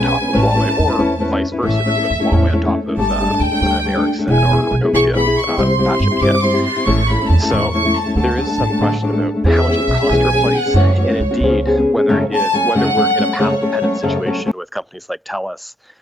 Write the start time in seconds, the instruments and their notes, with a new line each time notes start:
Already playing: upright bass B1, violin section G#5
0.02 nylon-string guitar B3 C#4 B4
0.21 nylon-string guitar B3 C#4 B4
0.33 upright bass A1, nylon-string guitar A3 C#4 E4 B4
0.38 violin section A5
0.55 nylon-string guitar A3 C#4 E4 B4
0.65 nylon-string guitar C#4 E4 B4
0.79 upright bass E2
0.88 nylon-string guitar C#4 E4 B4
0.97 upright bass E2, nylon-string guitar A3 C#4 E4 B4
1.19 nylon-string guitar A3 C#4 E4 B4
1.30 nylon-string guitar C#4 E4 B4
1.52 nylon-string guitar C#4 E4 B4
1.62 nylon-string guitar A2 E3 A3 C#4 E4 A4, violin section E5
1.66 upright bass A1
1.85 nylon-string guitar A3 C#4 E4 A4
1.97 nylon-string guitar A3 C#4 E4 A4
2.10 upright bass E2
2.20 nylon-string guitar A3 C#4 E4 A4
2.31 upright bass E2, nylon-string guitar A2 E3 A3 C#4 E4 A4
2.52 nylon-string guitar A3 C#4 E4 A4
2.65 nylon-string guitar A3 C#4 E4 A4
2.88 nylon-string guitar A3 C#4 E4 A4
2.97 upright bass G1, nylon-string guitar G3 A3 D4 A4, violin section A5
3.20 nylon-string guitar G3 A3 D4 A4
3.30 nylon-string guitar A3 D4 A4
3.40 upright bass D2, violin section G5
3.51 nylon-string guitar A3 D4 A4
3.61 upright bass D2, nylon-string guitar G3 A3 D4 A4
3.85 nylon-string guitar G3 A3 D4 A4
3.96 nylon-string guitar A3 D4 A4
4.19 nylon-string guitar A3 D4 A4
4.28 upright bass E1, nylon-string guitar E3 B3 E4 G#4, violin section G#5
4.50 nylon-string guitar E3 B3 E4 G#4
4.61 nylon-string guitar B3 E4 G#4
4.71 upright bass B1
4.83 nylon-string guitar B3 E4 G#4
4.93 upright bass B1, nylon-string guitar E3 B3 E4 G#4, violin section C#6
5.15 nylon-string guitar E3 B3 E4 G#4, violin section B5
5.26 nylon-string guitar B3 E4 G#4
5.37 violin section C#6
5.47 nylon-string guitar B3 E4 G#4
5.57 upright bass C2, nylon-string guitar C3 G3 C4 E4 G4, violin section C6
5.78 nylon-string guitar G3 C4 E4 G4
5.88 nylon-string guitar C4 E4 G4
6.00 upright bass G2
6.11 nylon-string guitar C4 E4 G4
6.21 upright bass G2, nylon-string guitar C3 G3 C4 E4 G4, violin section D6
6.42 nylon-string guitar G3 C4 E4 G4, violin section C6
6.54 nylon-string guitar C4 E4 G4
6.65 violin section C6
6.76 nylon-string guitar C4 E4 G4
6.85 upright bass A1, nylon-string guitar A2 E3 A3 C#4 E4 A4, violin section C#6
7.09 nylon-string guitar A3 C#4 E4 A4, violin section B5
7.21 nylon-string guitar A3 C#4 E4 A4
7.28 upright bass E2, violin section A5
7.43 nylon-string guitar A3 C#4 E4 A4
7.50 upright bass E2, nylon-string guitar A2 E3 A3 C#4 E4 A4, violin section C#6
7.72 nylon-string guitar A3 C#4 E4 A4, violin section C#6
7.84 nylon-string guitar A3 C#4 E4 A4
7.96 violin section A5
8.06 nylon-string guitar A3 C#4 E4 A4
8.15 upright bass D2, nylon-string guitar D3 F#3 A3 D4 A4, violin section A5
8.36 nylon-string guitar F#3 A3 D4 A4
8.47 nylon-string guitar A3 D4 A4
8.58 upright bass A1
8.70 nylon-string guitar A3 D4 A4
8.79 upright bass A1, nylon-string guitar D3 F#3 A3 D4 A4
9.02 nylon-string guitar F#3 A3 D4 A4
9.13 nylon-string guitar A3 D4 A4
9.34 nylon-string guitar A3 D4 A4
9.44 upright bass E2, nylon-string guitar E3 B3 C#4 G#4
9.49 violin section E5
9.68 nylon-string guitar E3 B3 C#4 G#4
9.79 nylon-string guitar B3 C#4 G#4
9.87 upright bass B1
10.02 nylon-string guitar B3 C#4 G#4
10.09 upright bass B1, nylon-string guitar E3 B3 C#4 G#4, violin section G#5
10.32 nylon-string guitar E3 B3 C#4 G#4
10.43 nylon-string guitar B3 C#4 G#4
10.57 violin section F#5
10.66 nylon-string guitar B3 C#4 G#4
10.74 upright bass F#2, nylon-string guitar F#2 C#3 E3 A3 C#4 F#4
10.78 violin section C#5
10.97 nylon-string guitar E3 A3 C#4 F#4
11.08 nylon-string guitar E3 A3 C#4 F#4
11.20 upright bass C#2
11.31 nylon-string guitar E3 A3 C#4 F#4
11.40 upright bass C#2, nylon-string guitar C#3 F3 B3 C#4 G#4
11.65 nylon-string guitar F3 B3 C#4 G#4
11.77 nylon-string guitar B3 C#4 G#4
11.97 nylon-string guitar B3 C#4 G#4
12.08 nylon-string guitar F#2 C#3 F#3 A3 C#4 A4
12.31 nylon-string guitar F#3 A3 C#4 A4, violin section A5
12.53 nylon-string guitar F#3 A3 C#4 A4, violin section G#5
12.75 nylon-string guitar F#2 C#3 F#3 A3 C#4 A4, violin section F#5
12.96 nylon-string guitar F#3 A3 C#4 A4
13.18 nylon-string guitar F#3 A3 C#4 A4
13.39 nylon-string guitar F#2 C#3 F#3 A3 C#4 A4, violin section C#5
13.62 nylon-string guitar F#3 A3 C#4 A4
13.82 nylon-string guitar F#3 A3 C#4 A4
14.03 nylon-string guitar F#2 C#3 F#3 A3 C#4 A4
14.25 nylon-string guitar F#3 A3 C#4 A4
14.46 nylon-string guitar F#3 A3 C#4 A4